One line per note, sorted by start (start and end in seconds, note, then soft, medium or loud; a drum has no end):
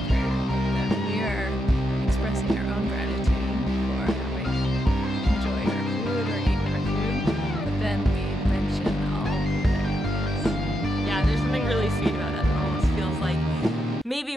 0.09 0.40 C2 medium
0.09 0.46 C3 medium
0.09 0.46 G3 medium
0.09 3.24 G3 medium
0.09 3.24 C4 medium
0.09 3.24 D#4 medium
0.09 3.24 G4 medium
0.09 0.29 A#4 medium
0.09 kick medium
0.09 open hi-hat medium
0.30 0.48 C5 medium
0.49 0.80 C2 medium
0.49 0.85 C3 medium
0.49 0.86 G3 medium
0.49 1.26 A#4 loud
0.49 open hi-hat medium
0.89 1.19 G2 medium
0.89 1.25 C3 medium
0.89 1.25 A3 medium
0.89 snare loud
0.89 open hi-hat medium
1.28 1.58 C2 medium
1.28 1.65 C3 medium
1.28 1.65 G3 medium
1.28 open hi-hat soft
1.68 1.99 C2 medium
1.68 2.04 C3 medium
1.68 2.05 G3 medium
1.68 kick loud
1.68 open hi-hat medium
2.08 2.38 C2 medium
2.08 2.44 C3 medium
2.08 2.44 G3 medium
2.08 kick medium
2.08 open hi-hat medium
2.47 2.78 C2 medium
2.47 2.83 C3 medium
2.47 2.83 G3 loud
2.47 snare loud
2.47 open hi-hat medium
2.86 3.17 C2 medium
2.86 3.22 C3 medium
2.86 3.22 G3 medium
2.86 open hi-hat medium
3.09 snare soft
3.25 3.57 C2 medium
3.25 3.62 C3 medium
3.25 3.62 G3 medium
3.25 6.42 C4 medium
3.25 6.42 D#4 medium
3.25 6.42 G4 medium
3.25 6.42 A#5 medium
3.25 kick loud
3.25 open hi-hat medium
3.66 3.97 C2 medium
3.66 4.02 C3 medium
3.66 4.03 G3 medium
3.66 open hi-hat medium
4.06 4.37 C2 medium
4.06 4.42 C3 medium
4.06 4.42 A3 medium
4.06 snare loud
4.06 open hi-hat medium
4.45 4.76 C2 medium
4.45 4.82 C3 medium
4.45 4.82 G3 medium
4.45 4.65 F5 loud
4.45 open hi-hat medium
4.65 4.86 C5 medium
4.86 5.17 G2 medium
4.86 5.22 C3 medium
4.86 5.22 G3 medium
4.86 5.04 A#4 medium
4.86 kick loud
4.86 open hi-hat medium
5.04 5.24 C5 medium
5.23 5.57 C2 medium
5.23 5.62 C3 medium
5.23 5.62 G3 medium
5.23 5.44 F5 medium
5.23 kick medium
5.23 open hi-hat medium
5.45 5.65 C5 medium
5.64 5.95 G2 medium
5.64 6.01 C3 medium
5.64 6.01 G3 medium
5.64 5.85 A#4 medium
5.64 snare medium
5.64 open hi-hat medium
5.87 6.06 C5 medium
6.05 6.48 G2 medium
6.05 6.41 C3 medium
6.05 6.41 G3 medium
6.05 6.25 F5 medium
6.05 open hi-hat medium
6.26 6.46 C5 medium
6.26 snare soft
6.45 6.76 G1 medium
6.45 6.81 G2 medium
6.45 6.81 D3 medium
6.45 9.61 A#3 medium
6.45 9.61 D4 medium
6.45 9.61 G4 medium
6.45 6.65 A#4 medium
6.45 9.61 F5 medium
6.45 kick loud
6.45 open hi-hat medium
6.66 6.85 C5 medium
6.84 7.15 G1 medium
6.84 7.21 G2 medium
6.84 7.21 D3 medium
6.84 7.63 G4 medium
6.84 open hi-hat medium
7.24 7.55 D2 medium
7.24 7.61 G2 medium
7.24 7.61 E3 loud
7.24 snare loud
7.24 open hi-hat medium
7.65 7.95 G1 medium
7.65 8.01 G2 medium
7.65 8.01 D3 medium
7.65 open hi-hat soft
8.05 8.36 G1 medium
8.05 8.40 G2 medium
8.05 8.41 D3 medium
8.05 kick loud
8.05 open hi-hat medium
8.45 8.76 G1 medium
8.45 8.81 G2 medium
8.45 8.81 D3 medium
8.45 kick medium
8.45 open hi-hat medium
8.83 9.16 G1 medium
8.83 9.20 G2 medium
8.83 9.20 D3 medium
8.83 snare loud
8.83 open hi-hat medium
9.25 9.55 G1 medium
9.25 9.60 G2 medium
9.25 9.60 D3 medium
9.25 9.44 A#5 medium
9.25 open hi-hat medium
9.46 9.64 C6 medium
9.64 9.95 G1 medium
9.64 10.00 G2 medium
9.64 10.00 D3 medium
9.64 9.91 B3 medium
9.64 9.91 D#4 medium
9.64 9.91 F#4 medium
9.64 9.91 G#4 medium
9.64 9.84 A#5 medium
9.64 kick loud
9.64 open hi-hat medium
9.85 10.04 G5 medium
9.90 12.80 A#3 medium
9.90 12.80 D4 medium
9.90 12.80 G4 medium
9.90 12.80 F5 medium
10.03 10.35 G1 medium
10.03 10.39 G2 medium
10.03 10.40 D3 medium
10.03 10.23 F5 medium
10.03 open hi-hat medium
10.27 10.45 G5 medium
10.42 10.74 G1 medium
10.42 10.79 G2 medium
10.42 10.79 E3 medium
10.42 10.83 F5 medium
10.42 snare loud
10.42 open hi-hat medium
10.83 11.14 G1 medium
10.83 11.19 G2 medium
10.83 11.19 D3 medium
10.83 12.79 D5 medium
10.83 open hi-hat medium
11.06 snare soft
11.22 11.54 D2 medium
11.22 11.58 G2 medium
11.22 11.59 D3 medium
11.22 kick loud
11.22 open hi-hat medium
11.61 11.94 G1 medium
11.61 11.98 G2 medium
11.61 11.98 D3 medium
11.65 open hi-hat medium
12.01 12.33 D2 medium
12.01 12.38 G2 medium
12.01 12.38 D3 medium
12.01 open hi-hat medium
12.06 snare loud
12.43 12.74 D2 medium
12.43 12.79 G2 medium
12.43 12.79 D3 medium
12.43 kick medium
12.43 open hi-hat medium
12.66 snare soft
12.81 13.13 D#2 medium
12.81 13.18 D#3 medium
12.81 13.18 A#3 medium
12.81 13.10 B3 medium
12.81 13.09 D4 medium
12.81 13.10 E4 medium
12.81 13.10 G#4 medium
12.81 kick loud
12.81 open hi-hat medium
13.08 14.02 C#3 medium
13.08 14.02 A#3 medium
13.08 14.02 D#4 medium
13.08 14.02 G4 medium
13.22 13.53 D#2 medium
13.22 13.58 D#3 medium
13.22 13.59 A#3 medium
13.22 open hi-hat medium
13.62 13.93 A#2 medium
13.62 13.99 D#3 medium
13.62 13.99 C4 medium
13.62 snare loud
13.62 open hi-hat medium